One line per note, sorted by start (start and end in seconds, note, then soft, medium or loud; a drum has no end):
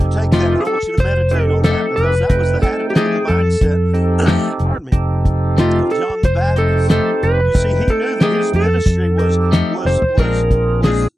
0.00 0.55 F1 medium
0.00 0.78 C4 medium
0.00 0.79 D#4 medium
0.00 0.79 G4 medium
0.00 0.79 A4 medium
0.00 kick medium
0.00 closed hi-hat medium
0.32 0.53 F3 medium
0.32 0.53 A3 medium
0.32 0.53 D#4 medium
0.32 0.60 F4 medium
0.32 0.53 G4 medium
0.32 snare loud
0.32 closed hi-hat medium
0.60 0.66 G#4 medium
0.65 1.00 A4 medium
0.65 closed hi-hat medium
0.83 muted fingered electric bass stroke soft
0.97 1.73 F1 medium
0.97 1.33 C5 medium
0.97 kick medium
0.97 closed hi-hat medium
1.31 2.15 C4 medium
1.31 2.15 D#4 medium
1.31 2.15 G4 medium
1.31 1.63 A4 medium
1.31 2.15 A4 medium
1.31 closed hi-hat medium
1.64 1.84 F3 medium
1.64 1.84 A3 medium
1.64 1.85 D#4 medium
1.64 1.85 G4 medium
1.64 1.98 A4 medium
1.64 snare medium
1.64 closed hi-hat medium
1.96 2.22 F1 medium
1.96 2.62 B4 medium
1.96 closed hi-hat medium
2.29 2.55 F1 medium
2.29 3.42 A3 medium
2.29 3.41 C4 medium
2.29 3.41 D#4 medium
2.29 3.42 G5 medium
2.29 kick medium
2.29 closed hi-hat medium
2.62 2.89 A4 medium
2.62 kick medium
2.62 closed hi-hat medium
2.90 2.96 G4 medium
2.95 3.15 F3 medium
2.95 3.16 A3 medium
2.95 3.16 D#4 medium
2.95 3.16 G4 medium
2.95 3.26 G#4 medium
2.95 snare loud
2.95 closed hi-hat medium
3.28 3.54 F2 medium
3.28 4.23 A4 medium
3.28 closed hi-hat medium
3.61 4.36 F2 loud
3.61 kick medium
3.61 closed hi-hat medium
3.93 4.78 C4 medium
3.93 4.78 D#4 medium
3.93 4.78 G4 medium
3.93 4.78 A4 medium
3.93 closed hi-hat medium
4.26 4.46 F3 medium
4.26 4.47 A3 medium
4.26 4.47 D#4 medium
4.26 4.47 G4 loud
4.26 snare loud
4.26 closed hi-hat medium
4.59 4.73 F1 medium
4.59 closed hi-hat medium
4.78 muted fingered electric bass stroke soft
4.92 5.80 F1 medium
4.92 6.04 C4 medium
4.92 6.04 D#4 medium
4.92 6.04 G4 medium
4.92 6.04 A4 medium
4.92 kick medium
4.92 closed hi-hat medium
5.25 kick medium
5.25 closed hi-hat soft
5.57 5.78 F3 medium
5.57 5.78 A3 medium
5.57 5.78 D#4 medium
5.57 5.90 F4 medium
5.57 5.78 G4 medium
5.57 snare loud
5.57 closed hi-hat medium
5.90 6.22 A4 medium
5.90 closed hi-hat medium
6.10 muted fingered electric bass stroke soft
6.23 6.99 F1 medium
6.23 6.55 C5 medium
6.23 kick medium
6.23 closed hi-hat medium
6.56 6.78 A3 soft
6.56 7.40 C4 medium
6.56 7.41 D#4 medium
6.56 6.77 D#4 soft
6.56 6.76 G4 soft
6.56 7.41 G4 medium
6.56 6.90 A4 medium
6.56 7.41 C5 medium
6.56 closed hi-hat medium
6.89 7.09 F3 medium
6.89 7.10 A3 medium
6.89 7.10 D#4 medium
6.89 7.10 G4 medium
6.89 7.24 A4 medium
6.89 snare loud
6.89 closed hi-hat medium
7.23 7.48 F1 medium
7.23 7.91 B4 medium
7.23 closed hi-hat medium
7.54 7.80 F1 medium
7.54 8.67 A3 medium
7.54 8.66 C4 medium
7.54 8.66 D#4 medium
7.54 8.67 G5 medium
7.54 kick loud
7.54 closed hi-hat medium
7.88 8.20 A4 medium
7.88 kick medium
7.88 closed hi-hat medium
8.20 8.41 F3 medium
8.20 8.41 A3 medium
8.20 8.41 D#4 medium
8.20 8.41 G4 medium
8.20 8.53 G#4 medium
8.20 snare loud
8.20 closed hi-hat medium
8.53 8.79 F2 medium
8.53 9.50 A4 medium
8.53 closed hi-hat medium
8.86 9.61 F2 medium
8.86 kick medium
8.86 closed hi-hat medium
9.18 10.03 C4 medium
9.18 10.03 D#4 medium
9.18 10.03 G4 medium
9.18 10.03 A4 medium
9.18 closed hi-hat medium
9.51 9.72 F3 medium
9.51 9.72 A3 medium
9.51 9.72 D#4 medium
9.51 9.73 G4 medium
9.51 snare loud
9.51 closed hi-hat medium
9.85 9.98 F1 medium
9.85 10.17 C5 medium
9.85 snare medium
10.02 muted fingered electric bass stroke soft
10.02 floor tom medium
10.17 11.06 A#1 medium
10.17 10.38 A#2 medium
10.17 10.38 G#3 medium
10.17 11.09 C4 medium
10.17 10.38 C4 medium
10.17 11.09 D4 medium
10.17 10.38 D4 medium
10.17 11.09 F4 medium
10.17 11.09 G#4 medium
10.17 10.84 A#4 medium
10.17 kick loud
10.17 closed hi-hat medium
10.51 kick medium
10.51 closed hi-hat medium
10.83 11.03 A#2 medium
10.83 11.04 G#3 medium
10.83 11.04 C4 medium
10.83 11.04 D4 medium
10.83 11.09 G#4 medium
10.83 snare medium
10.83 closed hi-hat medium